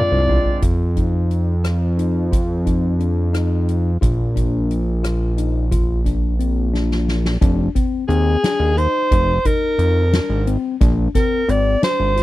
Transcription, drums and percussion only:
0.28 floor tom medium
0.45 floor tom medium
0.62 kick medium
0.62 closed hi-hat medium
0.97 kick medium
0.97 closed hi-hat soft
1.31 closed hi-hat soft
1.64 cross-stick medium
1.64 closed hi-hat medium
1.99 closed hi-hat soft
2.33 kick medium
2.33 closed hi-hat medium
2.66 kick medium
2.66 closed hi-hat soft
3.00 closed hi-hat soft
3.34 cross-stick medium
3.34 closed hi-hat medium
3.69 closed hi-hat soft
4.02 kick medium
4.02 closed hi-hat medium
4.36 kick medium
4.36 closed hi-hat soft
4.71 closed hi-hat soft
5.04 cross-stick medium
5.04 closed hi-hat medium
5.38 closed hi-hat soft
5.72 kick medium
5.72 closed hi-hat medium
6.06 kick medium
6.06 closed hi-hat soft
6.40 closed hi-hat soft
6.74 snare soft
6.91 snare soft
7.08 snare medium
7.25 snare medium
7.42 kick loud
7.42 closed hi-hat medium
7.76 kick medium
7.76 closed hi-hat medium
8.10 closed hi-hat soft
8.44 snare loud
8.44 closed hi-hat medium
8.78 closed hi-hat soft
9.11 kick loud
9.11 closed hi-hat medium
9.45 kick medium
9.45 closed hi-hat medium
9.79 closed hi-hat medium
10.13 snare loud
10.13 closed hi-hat medium
10.47 closed hi-hat medium
10.81 kick loud
10.81 closed hi-hat medium
11.15 kick medium
11.15 snare soft
11.15 closed hi-hat medium
11.49 closed hi-hat medium
11.83 snare medium
11.83 closed hi-hat medium
12.17 snare soft
12.17 closed hi-hat medium

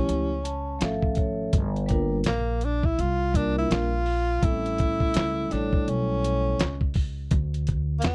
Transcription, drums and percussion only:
0.09 closed hi-hat medium
0.45 closed hi-hat medium
0.81 snare loud
0.81 closed hi-hat medium
1.02 kick medium
1.15 kick medium
1.15 closed hi-hat medium
1.53 kick loud
1.53 closed hi-hat medium
1.76 closed hi-hat medium
1.89 kick medium
1.89 closed hi-hat medium
2.24 snare loud
2.24 closed hi-hat medium
2.61 closed hi-hat medium
2.83 kick medium
2.99 closed hi-hat medium
3.34 kick medium
3.34 closed hi-hat medium
3.71 snare loud
3.71 closed hi-hat medium
4.06 open hi-hat soft
4.43 kick loud
4.43 closed hi-hat medium
4.66 closed hi-hat medium
4.78 kick medium
4.78 closed hi-hat medium
5.00 kick medium
5.14 snare loud
5.14 closed hi-hat loud
5.51 snare soft
5.51 closed hi-hat medium
5.73 kick medium
5.88 closed hi-hat medium
6.24 closed hi-hat medium
6.59 snare loud
6.59 closed hi-hat medium
6.81 kick medium
6.94 kick loud
6.94 open hi-hat medium
7.31 kick loud
7.31 closed hi-hat medium
7.54 closed hi-hat medium
7.67 kick medium
7.67 closed hi-hat medium
8.02 snare loud
8.02 closed hi-hat loud

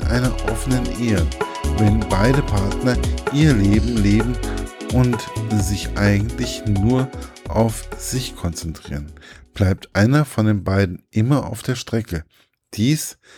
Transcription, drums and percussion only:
0.00 kick loud
0.00 shaker medium
0.15 cross-stick medium
0.15 closed hi-hat soft
0.15 shaker soft
0.24 open hi-hat loud
0.24 shaker medium
0.38 closed hi-hat medium
0.38 shaker soft
0.48 cross-stick loud
0.48 shaker medium
0.62 closed hi-hat soft
0.62 shaker soft
0.71 open hi-hat loud
0.71 shaker medium
0.85 closed hi-hat medium
0.85 shaker soft
0.95 shaker medium
1.08 closed hi-hat medium
1.08 shaker soft
1.17 kick loud
1.17 open hi-hat loud
1.17 shaker medium
1.32 closed hi-hat medium
1.32 shaker soft
1.41 cross-stick loud
1.41 shaker soft
1.55 closed hi-hat medium
1.55 shaker soft
1.64 cross-stick soft
1.64 open hi-hat medium
1.64 shaker medium
1.78 closed hi-hat medium
1.78 shaker soft
1.87 kick loud
1.87 shaker soft
2.02 cross-stick medium
2.02 closed hi-hat soft
2.02 shaker soft
2.10 open hi-hat loud
2.10 shaker medium
2.25 closed hi-hat medium
2.25 shaker soft
2.33 cross-stick loud
2.33 shaker medium
2.48 kick medium
2.48 closed hi-hat soft
2.48 shaker soft
2.57 open hi-hat loud
2.57 shaker medium
2.71 cross-stick medium
2.71 closed hi-hat medium
2.71 shaker soft
2.81 shaker medium
2.94 closed hi-hat medium
2.94 shaker soft
3.03 kick loud
3.03 open hi-hat loud
3.03 shaker medium
3.17 closed hi-hat medium
3.17 shaker soft
3.27 cross-stick loud
3.27 shaker medium
3.41 kick medium
3.41 closed hi-hat medium
3.41 shaker soft
3.50 cross-stick soft
3.50 open hi-hat medium
3.50 shaker medium
3.64 closed hi-hat medium
3.64 shaker soft
3.73 kick loud
3.73 crash medium
3.73 shaker soft
3.88 closed hi-hat soft
3.88 shaker soft
3.97 open hi-hat loud
3.97 shaker medium
4.11 closed hi-hat medium
4.11 shaker soft
4.20 cross-stick loud
4.20 shaker medium
4.34 closed hi-hat soft
4.34 shaker soft
4.43 open hi-hat medium
4.43 shaker medium
4.57 closed hi-hat medium
4.57 shaker soft
4.66 shaker soft
4.81 closed hi-hat medium
4.81 shaker soft
4.89 kick loud
4.89 open hi-hat loud
4.89 shaker medium
5.04 closed hi-hat medium
5.04 shaker soft
5.13 cross-stick loud
5.13 shaker medium
5.27 closed hi-hat medium
5.27 shaker soft
5.36 open hi-hat medium
5.36 shaker medium
5.51 closed hi-hat medium
5.51 shaker soft
5.59 kick loud
5.59 shaker soft
5.73 closed hi-hat soft
5.73 shaker soft
5.83 open hi-hat loud
5.83 shaker loud
5.97 closed hi-hat medium
5.97 shaker soft
6.06 cross-stick loud
6.06 shaker medium
6.20 kick medium
6.20 closed hi-hat soft
6.20 shaker soft
6.29 open hi-hat medium
6.29 shaker medium
6.43 cross-stick medium
6.43 closed hi-hat medium
6.43 shaker soft
6.52 shaker soft
6.67 closed hi-hat soft
6.67 shaker soft
6.76 kick loud
6.76 open hi-hat loud
6.76 shaker medium
6.90 closed hi-hat medium
6.90 shaker soft
6.99 cross-stick loud
6.99 shaker medium
7.13 kick medium
7.13 closed hi-hat soft
7.13 shaker soft
7.22 open hi-hat medium
7.22 shaker medium
7.36 closed hi-hat medium
7.36 shaker soft
7.46 kick loud
7.46 shaker medium
7.60 closed hi-hat soft
7.60 shaker soft
7.69 open hi-hat loud
7.69 shaker medium
7.83 closed hi-hat medium
7.83 shaker soft
7.92 cross-stick loud
7.92 shaker medium
8.06 closed hi-hat soft
8.06 shaker soft
8.15 open hi-hat medium
8.15 shaker medium
8.29 closed hi-hat medium
8.29 shaker soft
8.39 shaker soft
8.52 closed hi-hat soft
8.52 shaker soft
8.61 kick loud
8.61 open hi-hat loud
8.61 shaker loud
8.76 closed hi-hat medium
8.76 shaker soft
8.85 cross-stick loud
8.85 shaker soft
8.99 closed hi-hat soft
8.99 shaker soft
9.08 open hi-hat medium
9.08 shaker medium
9.22 closed hi-hat medium
9.22 shaker soft
9.31 kick loud
9.31 shaker medium
9.46 closed hi-hat soft
9.46 shaker soft
9.55 open hi-hat medium
9.55 shaker medium
9.69 closed hi-hat medium
9.69 shaker soft
9.78 cross-stick loud
9.78 shaker medium
9.92 kick medium
9.92 closed hi-hat soft
9.92 shaker soft
10.01 open hi-hat medium
10.01 shaker loud
10.15 cross-stick medium
10.15 closed hi-hat medium
10.15 shaker soft
10.25 shaker medium
10.39 closed hi-hat soft
10.39 shaker soft
10.48 kick loud
10.48 open hi-hat loud
10.48 shaker loud
10.62 closed hi-hat medium
10.62 shaker soft
10.71 cross-stick loud
10.71 shaker soft
10.85 kick medium
10.85 closed hi-hat soft
10.85 shaker soft
10.94 open hi-hat medium
10.94 shaker medium
11.08 closed hi-hat medium
11.08 shaker soft

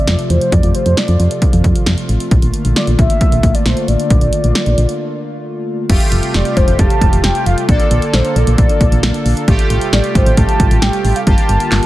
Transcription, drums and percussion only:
0.07 snare loud
0.07 closed hi-hat medium
0.19 closed hi-hat medium
0.30 closed hi-hat medium
0.41 closed hi-hat medium
0.52 kick loud
0.52 closed hi-hat medium
0.63 closed hi-hat medium
0.75 closed hi-hat medium
0.86 closed hi-hat medium
0.97 snare loud
0.97 closed hi-hat medium
1.08 closed hi-hat soft
1.20 closed hi-hat medium
1.31 closed hi-hat medium
1.42 kick medium
1.42 closed hi-hat medium
1.53 closed hi-hat soft
1.64 kick medium
1.64 closed hi-hat medium
1.76 closed hi-hat medium
1.86 snare loud
1.86 closed hi-hat medium
1.98 closed hi-hat soft
2.09 closed hi-hat medium
2.20 closed hi-hat medium
2.31 kick loud
2.31 closed hi-hat medium
2.42 closed hi-hat medium
2.54 closed hi-hat medium
2.65 closed hi-hat medium
2.76 snare loud
2.76 closed hi-hat medium
2.87 closed hi-hat soft
2.99 kick medium
2.99 closed hi-hat medium
3.10 closed hi-hat medium
3.21 kick medium
3.21 closed hi-hat medium
3.32 closed hi-hat soft
3.43 kick medium
3.43 closed hi-hat medium
3.55 closed hi-hat medium
3.66 snare loud
3.66 closed hi-hat medium
3.77 closed hi-hat soft
3.88 closed hi-hat medium
4.00 closed hi-hat medium
4.10 kick loud
4.10 closed hi-hat medium
4.21 closed hi-hat medium
4.33 closed hi-hat medium
4.44 closed hi-hat medium
4.55 snare loud
4.55 closed hi-hat medium
4.66 closed hi-hat soft
4.78 closed hi-hat medium
4.89 closed hi-hat medium
5.90 kick loud
5.90 closed hi-hat medium
5.90 crash medium
6.00 closed hi-hat medium
6.12 closed hi-hat medium
6.23 closed hi-hat medium
6.34 snare loud
6.34 closed hi-hat medium
6.45 closed hi-hat soft
6.57 kick medium
6.57 closed hi-hat medium
6.68 closed hi-hat medium
6.79 kick medium
6.79 closed hi-hat medium
6.90 closed hi-hat soft
7.01 kick medium
7.01 closed hi-hat medium
7.13 closed hi-hat medium
7.24 snare loud
7.24 closed hi-hat medium
7.35 closed hi-hat soft
7.46 closed hi-hat medium
7.58 closed hi-hat medium
7.69 kick loud
7.69 closed hi-hat medium
7.80 closed hi-hat medium
7.91 closed hi-hat medium
8.02 closed hi-hat medium
8.14 snare loud
8.14 closed hi-hat medium
8.25 closed hi-hat soft
8.36 closed hi-hat medium
8.47 closed hi-hat medium
8.58 kick medium
8.58 closed hi-hat medium
8.69 closed hi-hat soft
8.81 kick medium
8.81 closed hi-hat medium
8.92 closed hi-hat medium
9.03 snare loud
9.03 closed hi-hat medium
9.14 closed hi-hat medium
9.26 open hi-hat medium
9.37 closed hi-hat medium
9.48 kick loud
9.48 closed hi-hat medium
9.59 closed hi-hat medium
9.70 closed hi-hat medium
9.81 closed hi-hat medium
9.93 snare loud
9.93 closed hi-hat medium
10.04 closed hi-hat soft
10.15 kick medium
10.15 closed hi-hat medium
10.26 closed hi-hat medium
10.37 kick medium
10.37 closed hi-hat medium
10.49 closed hi-hat soft
10.60 kick medium
10.60 closed hi-hat medium
10.71 closed hi-hat medium
10.82 snare loud
10.82 closed hi-hat medium
10.93 closed hi-hat medium
11.05 open hi-hat medium
11.16 closed hi-hat medium
11.27 kick loud
11.27 closed hi-hat medium
11.38 closed hi-hat medium
11.49 closed hi-hat medium
11.60 closed hi-hat medium
11.72 snare loud
11.72 clap loud
11.72 closed hi-hat medium
11.83 closed hi-hat soft

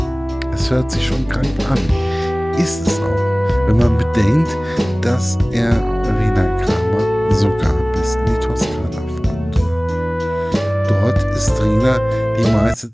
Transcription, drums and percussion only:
0.29 closed hi-hat soft
0.60 kick medium
0.60 snare soft
0.60 closed hi-hat soft
0.94 snare soft
1.11 snare medium
1.42 snare medium
1.59 snare medium
1.75 snare medium
1.89 kick loud
1.89 crash medium
2.21 closed hi-hat soft
2.53 closed hi-hat medium
2.85 snare loud
2.85 closed hi-hat medium
3.17 closed hi-hat soft
3.49 kick medium
3.49 closed hi-hat soft
3.81 kick loud
3.81 closed hi-hat medium
4.13 closed hi-hat soft
4.45 snare soft
4.45 closed hi-hat medium
4.76 snare loud
4.76 closed hi-hat medium
5.09 closed hi-hat soft
5.40 kick medium
5.40 closed hi-hat soft
5.72 kick loud
5.72 closed hi-hat medium
6.04 closed hi-hat medium
6.35 closed hi-hat medium
6.66 snare loud
6.66 closed hi-hat medium
6.99 closed hi-hat medium
7.31 kick medium
7.31 closed hi-hat soft
7.63 kick loud
7.63 closed hi-hat medium
7.96 closed hi-hat medium
8.27 kick medium
8.27 closed hi-hat soft
8.59 snare loud
8.59 closed hi-hat medium
8.92 closed hi-hat soft
9.24 kick medium
9.24 closed hi-hat soft
9.56 kick loud
9.56 closed hi-hat medium
9.88 closed hi-hat soft
10.20 closed hi-hat medium
10.52 snare loud
10.52 closed hi-hat medium
10.84 closed hi-hat medium
11.16 kick medium
11.16 closed hi-hat soft
11.48 kick loud
11.48 closed hi-hat medium
11.80 closed hi-hat medium
12.11 closed hi-hat medium
12.43 snare loud
12.43 closed hi-hat medium

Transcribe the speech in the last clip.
Es hört sich schon krank an. Ist es auch, wenn man bedenkt, dass er Rina Kramer sogar bis in die Toskana folgt. Dort ist Rina die meiste